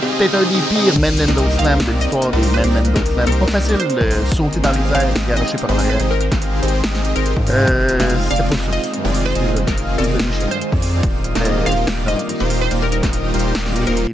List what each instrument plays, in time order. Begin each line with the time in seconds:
Already playing: riser
0.02 supersaw synth C4 D#4 G4 G#4 F5
0.12 supersaw synth C4 D#4 G4 G#4 D#5
0.33 supersaw synth C4 D#4 G4 G#4 D#5
0.54 supersaw synth C4 D#4 G4 G#4 D#5
0.75 supersaw synth C4 D#4 G4 G#4 D#5, high tom
0.86 mid tom
0.96 sub bass C2, ambient pad A#3 C4, harp A#3, supersaw synth C4 D#4 G4 A#4 D5, digital synth lead D5, kick, closed hi-hat, crash, ride, impact
1.07 harp G4
1.17 harp D4, closed hi-hat
1.28 sub bass C2, supersaw synth C4 D#4 G4 A#4 D#5, harp D#4, digital synth lead D#5, snare, closed hi-hat
1.38 harp D#4, closed hi-hat
1.49 harp C4
1.59 sub bass C2, harp A#3, supersaw synth C4 D#4 G4 A#4 C5, digital synth lead C5, synth pluck F5, closed hi-hat
1.65 closed hi-hat
1.70 harp G4
1.80 sub bass C2, supersaw synth C4 D#4 G4 A#4 D5, snare, closed hi-hat
1.91 harp D#4
2.01 harp D#4, synth pluck D#5, closed hi-hat
2.12 harp C4, closed hi-hat
2.22 harp A#3, closed hi-hat
2.33 sub bass C2, supersaw synth C4 D#4 G4 A#4 C5, harp G4, digital synth lead C5
2.43 harp D4, open hi-hat
2.54 harp D#4, synth pluck C5
2.64 sub bass C2, supersaw synth C4 D#4 G4 A#4 D5, harp D#4, digital synth lead D5, closed hi-hat, ride
2.75 harp C4
2.85 harp A#3, closed hi-hat
2.96 sub bass C2, supersaw synth C4 D#4 G4 A#4 D#5, harp G4, synth pluck A#4, digital synth lead D#5, kick, snare, closed hi-hat
3.06 harp D4, closed hi-hat
3.17 harp D#4
3.27 sub bass C2, supersaw synth C4 D#4 G4 A#4 C5, harp D#4, synth pluck A#4, digital synth lead C5, closed hi-hat
3.32 closed hi-hat
3.38 harp C4
3.48 sub bass C2, harp A#3, supersaw synth C4 D#4 G4 A#4 D5, digital synth lead D5, snare, closed hi-hat
3.59 harp G4
3.69 harp D4, closed hi-hat
3.80 harp D#4, synth pluck C5, closed hi-hat
3.90 harp D#4, closed hi-hat
4.00 sub bass C2, harp C4, supersaw synth C4 D#4 G4 A#4 C5, digital synth lead C5, kick
4.11 harp A#3, open hi-hat
4.22 harp G4
4.32 sub bass G#1, ambient pad D#3 G#3 G5, supersaw synth C4 D#4 G4 G#4 D#5, digital synth lead D#5, kick, closed hi-hat, ride
4.42 harp G#4
4.53 harp G#4, closed hi-hat
4.63 sub bass G#1, supersaw synth C4 D#4 G4 G#4 F5, harp D#4, digital synth lead F5, snare, closed hi-hat
4.74 harp C4, closed hi-hat
4.85 harp C5
4.94 sub bass G#1, supersaw synth C4 D#4 G4 G#4 C5, harp G4, digital synth lead C5, synth pluck F5, closed hi-hat
5.00 closed hi-hat
5.05 harp G#4
5.16 sub bass G#1, supersaw synth C4 D#4 G4 G#4 D#5, digital synth lead D#5, snare, closed hi-hat
5.27 harp D#4
5.37 harp C4, synth pluck D#5, closed hi-hat
5.48 harp C5, closed hi-hat
5.58 harp G4, closed hi-hat
5.68 sub bass G#1, supersaw synth C4 D#4 G4 G#4 C5, harp G#4, digital synth lead C5
5.79 harp G#4, open hi-hat
5.89 harp D#4, synth pluck C5
5.99 sub bass G#1, supersaw synth C4 D#4 G4 G#4 D#5, harp C4, digital synth lead D#5, closed hi-hat, ride
6.11 synth pluck A#4, harp C5
6.21 harp G4, synth pluck A#4, closed hi-hat
6.32 sub bass G#1, supersaw synth C4 D#4 G4 G#4 F5, harp G#4, digital synth lead F5, kick, snare, closed hi-hat
6.42 harp G#4, closed hi-hat
6.53 harp D#4
6.62 sub bass G#1, supersaw synth C4 D#4 G4 G#4 C5, harp C4, digital synth lead C5, closed hi-hat
6.68 closed hi-hat
6.74 harp C5
6.84 sub bass G#1, supersaw synth C4 D#4 G4 G#4 D#5, harp G4, digital synth lead D#5, snare, closed hi-hat
6.95 harp G#4, snare
7.05 harp G4, closed hi-hat
7.16 sub bass G#1, supersaw synth C4 D#4 G4 G#4 C5, harp G#4, synth pluck A#4, digital synth lead C5, closed hi-hat
7.26 harp G#4, closed hi-hat
7.36 sub bass G#2, harp C4, supersaw synth C4 D#4 G4 G#4 F5, digital synth lead F5, kick
7.47 harp C5, open hi-hat
7.58 harp C4
7.67 sub bass F1, supersaw synth C4 D#4 F4 G#4 D#5, ambient pad F4, digital synth lead D#5, kick, closed hi-hat, ride
7.79 harp C5
7.89 harp F4, closed hi-hat
7.99 sub bass F1, supersaw synth C4 D#4 F4 G#4 F5, harp G#4, digital synth lead F5, snare, closed hi-hat
8.10 harp G#4, closed hi-hat
8.21 harp D#4
8.30 sub bass F1, supersaw synth C4 D#4 F4 G#4 D5, harp C4, digital synth lead D5, synth pluck F5, closed hi-hat
8.36 closed hi-hat
8.41 harp C5
8.51 sub bass F1, supersaw synth C4 D#4 F4 G#4 D#5, harp F4, digital synth lead D#5, snare, closed hi-hat
8.62 harp G#4
8.72 harp G#4, synth pluck D#5, closed hi-hat
8.83 harp D#4, closed hi-hat
8.93 harp C4, closed hi-hat
9.04 sub bass F1, supersaw synth C4 D#4 F4 G#4 D5, harp C5, digital synth lead D5
9.14 harp F4, open hi-hat
9.25 harp G#4, synth pluck C5
9.35 sub bass F1, supersaw synth C4 D#4 F4 G#4 D#5, harp G#4, digital synth lead D#5, closed hi-hat, ride
9.46 harp D#4
9.56 harp C4, closed hi-hat
9.67 sub bass F1, supersaw synth C4 D#4 F4 G#4 F5, synth pluck A#4, digital synth lead F5, kick, snare, closed hi-hat
9.77 harp F4, closed hi-hat
9.88 harp G#4
9.98 sub bass F1, supersaw synth C4 D#4 F4 G#4 D5, harp G#4, synth pluck A#4, digital synth lead D5, closed hi-hat
10.04 closed hi-hat
10.09 harp D#4
10.19 sub bass F1, harp C4, supersaw synth C4 D#4 F4 G#4 D#5, snare, closed hi-hat
10.30 harp C5
10.40 harp F4, closed hi-hat
10.51 harp G#4, synth pluck C5, closed hi-hat
10.61 harp G#4, closed hi-hat
10.72 sub bass F2, supersaw synth C4 D#4 F4 G#4 D5, harp D#4, digital synth lead D5, kick
10.82 harp C4, open hi-hat
10.93 harp C5
11.03 sub bass D#1, ambient pad G3 D5, supersaw synth A#3 D#4 F4 G4 D5, harp D#4, kick, closed hi-hat, ride
11.14 harp F4
11.24 harp F4, closed hi-hat
11.35 sub bass D#1, supersaw synth A#3 D#4 F4 G4 D#5, harp D4, digital synth lead D#5, snare, closed hi-hat
11.45 harp A#3, closed hi-hat
11.56 harp G4
11.66 sub bass D#1, supersaw synth A#3 D#4 F4 G4 C5, harp D#4, digital synth lead C5, synth pluck F5, closed hi-hat
11.72 closed hi-hat
11.77 harp F4
11.87 sub bass D#1, supersaw synth A#3 D#4 F4 G4 D5, harp F4, digital synth lead D5, snare, closed hi-hat
11.98 harp D4
12.08 harp A#3, synth pluck D#5, closed hi-hat
12.19 harp G4, closed hi-hat
12.29 harp D#4, closed hi-hat
12.40 sub bass D#1, supersaw synth A#3 D#4 F4 G4 C5, harp F4, digital synth lead C5
12.50 harp F4, open hi-hat
12.61 harp D4, synth pluck C5
12.71 sub bass D#1, harp A#3, supersaw synth A#3 D#4 F4 G4 D5, digital synth lead D5, closed hi-hat, ride
12.82 harp G4, synth pluck A#4
12.92 harp D#4, synth pluck A#4, closed hi-hat
13.03 sub bass D#1, supersaw synth A#3 D#4 F4 G4 D#5, digital synth lead D#5, kick, snare, closed hi-hat
13.13 harp F4, closed hi-hat
13.24 harp D4
13.34 sub bass D#1, harp A#3, supersaw synth A#3 D#4 F4 G4 C5, digital synth lead C5, closed hi-hat
13.39 closed hi-hat
13.45 harp G4
13.55 sub bass D#1, supersaw synth A#3 D#4 F4 G4 D5, harp D#4, snare, closed hi-hat
13.66 harp F4, snare
13.76 harp A#4, closed hi-hat
13.87 sub bass D#1, harp A#3, supersaw synth A#3 D#4 F4 G4 C5, synth pluck A#4, digital synth lead C5, closed hi-hat
13.97 harp A#3, closed hi-hat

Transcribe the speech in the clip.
peut-être un des pires Men Handle Slam de l'histoire des Men Handle Slam. Pas facile de sauter dans les airs, se garocher par en arrière. Euh, c'était pas ça ce soir. Je suis désolé. Je suis désolé, Shayna. C'était vraiment pas ça. Et